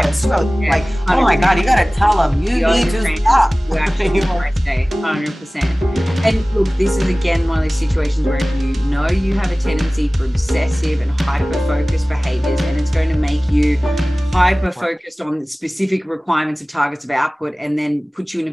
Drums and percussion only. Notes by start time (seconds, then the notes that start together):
0.03 snare, ride
0.23 kick
0.38 ride
0.72 kick, ride
1.08 snare, ride
1.28 ride
1.42 snare, ride
1.63 ride
1.77 kick, ride
1.98 kick
2.12 ride
2.32 kick
2.47 ride
2.81 snare, ride
3.02 ride
3.16 ride
3.51 kick, ride
3.74 snare
3.86 snare, ride
4.21 snare, ride
4.56 kick, ride
4.77 kick
4.91 ride
5.14 snare
5.26 snare, ride
5.61 snare, ride
5.81 kick
5.96 snare, ride
6.06 snare, ride
6.16 snare, ride
6.23 snare, ride
6.30 kick, ride
6.66 snare, ride
6.86 ride
7.00 snare, ride
7.21 ride
7.35 kick, ride
7.56 kick
7.70 ride
7.91 kick
8.05 ride
8.40 snare, ride
8.60 ride
8.74 ride
9.09 kick, ride
9.32 snare
9.44 snare, ride
9.79 snare, ride
10.14 kick, ride
10.35 kick
10.49 ride
10.71 snare
10.84 snare, ride
11.18 snare, ride
11.40 kick
11.53 ride
11.88 kick, ride
12.23 snare, ride
12.44 ride
12.58 snare, ride
12.79 ride
12.93 kick, ride
13.14 kick
13.28 ride
13.49 kick
13.63 ride
13.97 snare, ride
14.18 ride
14.33 kick, ride